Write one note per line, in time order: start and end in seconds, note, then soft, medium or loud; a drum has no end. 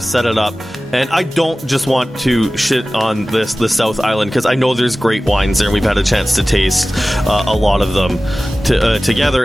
0.00 0.70 F#2 medium
0.00 4.10 E3 medium
0.00 0.70 F#3 medium
0.00 0.70 G#3 medium
0.00 0.71 A#3 medium
0.00 0.71 C#4 medium
0.00 4.10 C#4 medium
0.00 0.25 E4 medium
0.00 0.71 E4 medium
0.00 0.25 F#4 medium
0.00 0.25 A#4 loud
0.00 0.70 A#4 medium
0.00 shaker medium
0.17 closed hi-hat medium
0.17 shaker soft
0.32 closed hi-hat soft
0.46 shaker medium
0.60 0.74 E4 medium
0.60 0.74 F#4 medium
0.60 0.74 A#4 medium
0.60 shaker medium
0.73 5.23 C#3 medium
0.73 4.10 C#3 medium
0.73 5.23 G#3 medium
0.73 5.24 B3 medium
0.73 5.24 E4 medium
0.73 1.55 G#4 loud
0.73 4.10 B4 medium
0.73 5.24 D#5 medium
0.73 finger snap medium
0.73 closed hi-hat medium
0.73 shaker soft
1.02 1.23 C#4 loud
1.02 1.24 E4 medium
1.02 1.24 B4 loud
1.02 finger snap medium
1.02 shaker medium
1.17 closed hi-hat medium
1.17 shaker medium
1.31 closed hi-hat medium
1.31 shaker soft
1.44 muted clean electric guitar stroke medium
1.58 muted clean electric guitar stroke soft
1.58 shaker medium
1.73 muted clean electric guitar stroke soft
1.73 closed hi-hat medium
1.73 shaker medium
1.87 2.14 B4 loud
1.87 closed hi-hat medium
1.87 shaker soft
2.01 closed hi-hat soft
2.15 2.51 C#4 loud
2.15 2.51 E4 medium
2.15 2.45 A#4 medium
2.15 2.51 B4 loud
2.15 shaker medium
2.31 shaker medium
2.43 2.73 G#4 loud
2.43 closed hi-hat medium
2.43 shaker soft
2.59 closed hi-hat soft
2.72 3.01 F#4 medium
2.72 finger snap medium
2.72 shaker medium
2.86 3.07 C#4 medium
2.86 3.08 E4 medium
2.86 3.08 B4 medium
2.86 shaker medium
3.00 4.10 E4 medium
3.00 finger snap medium
3.00 closed hi-hat medium
3.00 shaker soft
3.15 closed hi-hat soft
3.28 3.50 C#4 loud
3.28 3.50 E4 medium
3.28 3.50 A#4 loud
3.28 finger snap medium
3.28 shaker medium
3.43 closed hi-hat medium
3.43 shaker medium
3.57 closed hi-hat medium
3.57 shaker soft
3.71 muted clean electric guitar stroke medium
3.71 closed hi-hat soft
3.85 muted clean electric guitar stroke soft
3.85 shaker medium
4.00 muted clean electric guitar stroke soft
4.00 closed hi-hat medium
4.00 shaker medium
5.25 5.66 B1 loud
5.25 5.39 D#3 medium
5.25 6.78 F#3 medium
5.25 6.79 A#3 medium
5.25 6.79 C#4 medium
5.25 6.80 D#4 medium
5.25 9.37 F#5 medium
5.25 7.51 A#5 medium
5.25 9.37 D#6 medium
5.25 kick loud
5.25 closed hi-hat medium
5.25 crash loud
5.25 shaker medium
5.41 5.49 F#3 loud
5.55 5.60 A#3 medium
5.55 open hi-hat loud
5.55 shaker medium
5.69 6.08 F#1 medium
5.69 5.81 B3 loud
5.69 closed hi-hat medium
5.69 shaker medium
5.83 5.96 D#3 medium
5.83 kick loud
5.83 snare loud
5.83 closed hi-hat medium
5.83 shaker soft
5.98 6.06 F#3 loud
6.12 6.68 B1 loud
6.12 6.20 A#3 medium
6.12 6.27 B4 loud
6.12 open hi-hat loud
6.12 shaker medium
6.26 6.31 B3 loud
6.26 6.39 A#4 medium
6.26 closed hi-hat medium
6.26 shaker medium
6.40 6.52 D#3 medium
6.40 6.66 A#4 medium
6.40 kick loud
6.40 closed hi-hat medium
6.40 shaker soft
6.54 6.62 F#3 loud
6.54 closed hi-hat medium
6.68 7.07 F#1 medium
6.68 6.73 A#3 medium
6.68 6.98 F#5 loud
6.68 open hi-hat loud
6.68 shaker medium
6.82 7.50 F#3 medium
6.82 7.50 A#3 medium
6.82 6.95 B3 loud
6.82 7.50 C#4 medium
6.82 7.51 F#4 loud
6.82 finger snap medium
6.82 shaker medium
6.97 7.09 D#3 medium
6.97 7.23 D#5 loud
6.97 kick loud
6.97 snare loud
6.97 closed hi-hat medium
6.97 shaker medium
7.11 7.49 B1 medium
7.11 7.19 F#3 loud
7.11 finger snap medium
7.11 closed hi-hat medium
7.25 7.33 A#3 medium
7.25 7.54 D#5 medium
7.25 open hi-hat loud
7.25 shaker medium
7.39 7.44 B3 loud
7.39 finger snap medium
7.39 shaker medium
7.53 7.92 B1 loud
7.53 9.06 A#2 medium
7.53 7.66 D#3 medium
7.53 9.05 F#3 medium
7.53 9.06 C#4 medium
7.53 9.06 D#4 medium
7.53 8.70 C#5 loud
7.53 9.37 B5 medium
7.53 kick loud
7.53 closed hi-hat loud
7.53 shaker soft
7.68 7.76 F#3 loud
7.82 7.87 A#3 medium
7.82 open hi-hat loud
7.82 shaker medium
7.96 8.34 F#1 medium
7.96 8.08 B3 loud
7.96 closed hi-hat medium
7.96 shaker medium
8.10 8.22 D#3 medium
8.10 kick loud
8.10 snare loud
8.10 closed hi-hat medium
8.10 shaker soft
8.25 8.32 F#3 loud
8.38 8.95 B1 loud
8.38 8.46 A#3 medium
8.38 open hi-hat loud
8.38 shaker medium
8.53 8.57 B3 loud
8.53 kick medium
8.53 closed hi-hat medium
8.53 shaker medium
8.66 8.79 D#3 medium
8.66 9.37 B4 medium
8.66 kick loud
8.66 closed hi-hat medium
8.66 shaker soft
8.81 8.89 F#3 loud
8.81 finger snap medium
8.81 closed hi-hat soft
8.94 9.33 F#1 medium
8.94 9.00 A#3 medium
8.94 open hi-hat loud
8.94 shaker medium
9.08 9.37 A#2 medium
9.08 9.37 F#3 medium
9.08 9.21 B3 loud
9.08 9.37 C#4 medium
9.08 9.37 F#4 loud
9.08 finger snap medium
9.08 shaker medium
9.23 9.35 D#3 medium
9.23 kick loud
9.23 snare loud
9.23 closed hi-hat medium
9.23 shaker medium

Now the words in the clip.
set it up. And I don't just want to shit on this the South Island because I know there's great wines there, and we've had a chance to taste uh, a lot of them to, uh, together